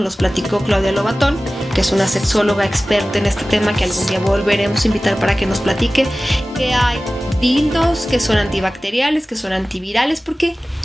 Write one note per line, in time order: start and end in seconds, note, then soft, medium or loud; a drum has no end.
0.19 0.29 C2 loud
0.19 0.93 A#3 medium
0.19 0.93 C4 medium
0.19 0.94 E4 medium
0.19 0.94 G4 medium
0.19 2.21 A#4 medium
0.19 0.94 C5 loud
0.19 2.21 E5 medium
0.19 6.01 G5 medium
0.19 8.29 C6 medium
0.19 kick loud
0.19 closed hi-hat medium
0.19 ride medium
0.19 cabasa soft
0.34 closed hi-hat soft
0.45 0.54 C3 medium
0.45 0.65 E4 loud
0.45 0.65 G4 loud
0.45 0.65 A#4 loud
0.45 0.66 C5 loud
0.45 open hi-hat loud
0.45 high conga medium
0.45 cabasa medium
0.59 0.66 C3 medium
0.59 closed hi-hat medium
0.59 low conga medium
0.59 cabasa soft
0.70 0.87 C2 loud
0.70 kick loud
0.70 clap loud
0.70 closed hi-hat medium
0.70 ride medium
0.70 cabasa soft
0.84 1.16 E4 medium
0.84 1.16 G4 medium
0.84 1.16 A#4 medium
0.84 1.17 C5 loud
0.84 closed hi-hat soft
0.96 1.05 C3 medium
0.96 1.44 A#3 medium
0.96 1.44 C4 medium
0.96 1.44 E4 medium
0.96 1.44 G4 medium
0.96 1.45 C5 medium
0.96 open hi-hat loud
0.96 cabasa medium
1.10 1.17 C3 medium
1.10 closed hi-hat medium
1.10 cabasa soft
1.21 1.49 C2 medium
1.21 kick loud
1.21 closed hi-hat medium
1.21 ride medium
1.21 cabasa soft
1.36 cabasa soft
1.46 1.56 C3 medium
1.46 2.20 A#3 medium
1.46 2.20 C4 medium
1.46 2.21 E4 medium
1.46 2.21 G4 medium
1.46 2.21 C5 medium
1.46 muted clean electric guitar stroke loud
1.46 open hi-hat loud
1.46 cabasa medium
1.60 1.68 C3 medium
1.60 2.05 E4 medium
1.60 2.05 G4 medium
1.60 2.05 A#4 medium
1.60 2.05 C5 loud
1.60 closed hi-hat medium
1.60 high conga medium
1.60 cabasa soft
1.72 1.89 C2 medium
1.72 kick loud
1.72 clap loud
1.72 closed hi-hat medium
1.72 ride medium
1.72 cabasa soft
1.98 2.07 C3 loud
1.98 open hi-hat loud
1.98 cabasa medium
2.12 2.19 C3 medium
2.12 closed hi-hat medium
2.12 cabasa soft
2.22 2.32 G1 loud
2.22 2.96 A3 medium
2.22 2.97 D4 medium
2.22 2.97 F4 medium
2.22 2.97 G4 medium
2.22 6.01 A4 medium
2.22 2.97 A4 loud
2.22 4.00 F5 medium
2.22 kick loud
2.22 closed hi-hat medium
2.22 ride medium
2.22 cabasa soft
2.38 closed hi-hat soft
2.48 2.57 G2 medium
2.48 2.68 F4 loud
2.48 2.69 G4 loud
2.48 2.69 A4 loud
2.48 2.69 C5 loud
2.48 open hi-hat loud
2.48 high conga loud
2.48 cabasa medium
2.63 2.70 G2 medium
2.63 closed hi-hat medium
2.63 low conga medium
2.63 cabasa soft
2.74 2.91 G1 loud
2.74 kick loud
2.74 clap loud
2.74 closed hi-hat medium
2.74 ride medium
2.74 cabasa soft
2.87 3.19 F4 medium
2.87 3.19 G4 medium
2.87 3.20 A4 medium
2.87 3.20 D5 loud
2.87 closed hi-hat soft
2.87 cabasa soft
2.98 3.08 G2 medium
2.98 3.99 A3 medium
2.98 4.00 D4 medium
2.98 4.00 F4 medium
2.98 4.00 G4 medium
2.98 4.00 C5 medium
2.98 open hi-hat loud
2.98 cabasa medium
3.14 3.21 G2 medium
3.14 open hi-hat medium
3.14 cabasa soft
3.25 3.52 G1 medium
3.25 kick loud
3.25 closed hi-hat medium
3.25 ride medium
3.25 cabasa soft
3.39 cabasa soft
3.49 3.59 G2 medium
3.49 muted clean electric guitar stroke loud
3.49 open hi-hat loud
3.49 cabasa medium
3.64 3.72 G2 medium
3.64 4.00 F4 medium
3.64 4.00 G4 medium
3.64 4.00 A4 medium
3.64 4.01 C5 medium
3.64 closed hi-hat medium
3.64 high conga medium
3.64 cabasa soft
3.76 3.93 G1 loud
3.76 kick loud
3.76 clap loud
3.76 closed hi-hat medium
3.76 ride medium
3.76 cabasa soft
3.90 closed hi-hat soft
4.00 4.10 A2 loud
4.00 4.43 E4 medium
4.00 4.43 G4 medium
4.00 4.43 A4 medium
4.00 4.43 C5 loud
4.00 6.03 E5 medium
4.00 open hi-hat loud
4.00 low conga medium
4.00 cabasa medium
4.15 4.22 A2 medium
4.15 closed hi-hat medium
4.15 cabasa soft
4.26 4.35 A1 loud
4.26 5.00 A3 medium
4.26 5.00 C4 medium
4.26 5.00 E4 medium
4.26 5.01 G4 medium
4.26 5.01 C5 loud
4.26 kick loud
4.26 closed hi-hat medium
4.26 ride medium
4.26 cabasa soft
4.41 closed hi-hat soft
4.51 4.61 A2 medium
4.51 4.72 E4 loud
4.51 4.72 G4 loud
4.51 4.72 A4 loud
4.51 4.72 C5 loud
4.51 open hi-hat loud
4.51 high conga loud
4.51 cabasa medium
4.66 4.73 A2 medium
4.66 closed hi-hat medium
4.66 low conga medium
4.66 cabasa soft
4.77 4.94 A1 loud
4.77 kick loud
4.77 clap loud
4.77 closed hi-hat medium
4.77 ride medium
4.77 cabasa soft
4.91 5.22 E4 medium
4.91 5.23 G4 medium
4.91 5.23 A4 medium
4.91 5.23 C5 loud
4.91 closed hi-hat soft
5.02 5.12 A2 medium
5.02 5.51 A3 medium
5.02 5.51 C4 medium
5.02 5.51 E4 medium
5.02 5.51 G4 medium
5.02 5.51 C5 loud
5.02 open hi-hat loud
5.02 cabasa medium
5.17 5.24 A2 medium
5.17 closed hi-hat medium
5.17 cabasa soft
5.28 5.55 A1 medium
5.28 kick loud
5.28 closed hi-hat medium
5.28 ride medium
5.28 cabasa soft
5.43 cabasa soft
5.53 5.62 A2 medium
5.53 6.03 A3 medium
5.53 6.03 C4 medium
5.53 6.03 E4 medium
5.53 6.04 G4 medium
5.53 6.04 C5 medium
5.53 muted clean electric guitar stroke loud
5.53 open hi-hat loud
5.53 cabasa medium
5.67 5.75 A2 loud
5.67 6.04 E4 medium
5.67 6.03 G4 medium
5.67 6.04 A4 medium
5.67 6.04 C5 loud
5.67 closed hi-hat medium
5.67 high conga medium
5.67 cabasa soft
5.79 5.96 A1 loud
5.79 kick loud
5.79 clap loud
5.79 closed hi-hat medium
5.79 ride medium
5.79 cabasa soft
6.04 6.13 D2 loud
6.04 6.46 D4 medium
6.04 6.47 F4 medium
6.04 8.31 A4 medium
6.04 6.47 A4 medium
6.04 6.47 C5 loud
6.04 8.31 D5 medium
6.04 8.31 F5 medium
6.04 open hi-hat loud
6.04 cabasa medium
6.19 6.26 A1 medium
6.19 closed hi-hat soft
6.19 cabasa soft
6.29 6.39 D2 loud
6.29 7.03 A3 medium
6.29 7.04 C4 medium
6.29 7.04 D4 medium
6.29 7.04 F4 medium
6.29 7.04 A4 loud
6.29 kick loud
6.29 closed hi-hat medium
6.29 ride medium
6.29 cabasa soft
6.45 closed hi-hat soft
6.55 6.64 A1 medium
6.55 6.75 D4 loud
6.55 6.75 F4 loud
6.55 6.76 A4 loud
6.55 6.76 D5 loud
6.55 open hi-hat loud
6.55 high conga loud
6.55 cabasa medium
6.69 6.77 A1 medium
6.69 closed hi-hat medium
6.69 low conga medium
6.69 cabasa soft
6.81 6.98 D2 loud
6.81 kick loud
6.81 clap loud
6.81 closed hi-hat medium
6.81 ride medium
6.81 cabasa soft
6.95 7.26 D4 medium
6.95 7.26 F4 medium
6.95 7.26 A4 medium
6.95 7.27 C5 loud
6.95 closed hi-hat soft
6.95 cabasa soft
7.06 7.15 A1 medium
7.06 7.80 A3 medium
7.06 7.80 C4 medium
7.06 7.81 D4 medium
7.06 7.81 F4 medium
7.06 7.81 C5 loud
7.06 open hi-hat loud
7.06 cabasa medium
7.20 7.27 A1 medium
7.20 open hi-hat medium
7.20 cabasa soft
7.32 7.41 D2 medium
7.32 kick loud
7.32 closed hi-hat medium
7.32 ride medium
7.32 cabasa soft
7.47 cabasa soft
7.57 7.66 A1 medium
7.57 muted clean electric guitar stroke loud
7.57 open hi-hat loud
7.57 cabasa medium
7.71 7.78 A1 medium
7.71 8.15 D4 medium
7.71 8.15 F4 medium
7.71 8.15 A4 medium
7.71 8.16 C5 loud
7.71 closed hi-hat medium
7.71 high conga medium
7.71 cabasa soft
7.82 7.91 D2 medium
7.82 8.31 A3 medium
7.82 8.31 C4 medium
7.82 8.31 D4 medium
7.82 8.31 F4 medium
7.82 8.31 A4 medium
7.82 kick loud
7.82 clap loud
7.82 closed hi-hat medium
7.82 ride medium
7.82 cabasa soft
7.97 closed hi-hat soft
8.08 8.17 A1 loud
8.08 open hi-hat loud
8.08 low conga medium
8.08 cabasa medium
8.22 8.29 A1 loud
8.22 closed hi-hat medium
8.22 cabasa soft
8.32 8.57 D2 loud
8.32 8.52 A3 medium
8.32 8.53 C4 medium
8.32 8.57 D4 medium
8.32 8.53 D4 medium
8.32 8.57 F4 medium
8.32 8.53 F4 medium
8.32 8.57 A4 medium
8.32 8.57 C5 medium
8.32 8.54 C5 medium
8.32 8.57 D5 medium
8.32 8.57 F5 medium
8.32 8.57 C6 medium
8.32 kick loud
8.32 floor tom loud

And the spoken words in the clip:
los platicó Claudia Lobatón, que es una sexóloga experta en este tema que algún día volveremos a invitar para que nos platique, que hay dildos que son antibacteriales, que son antivirales, porque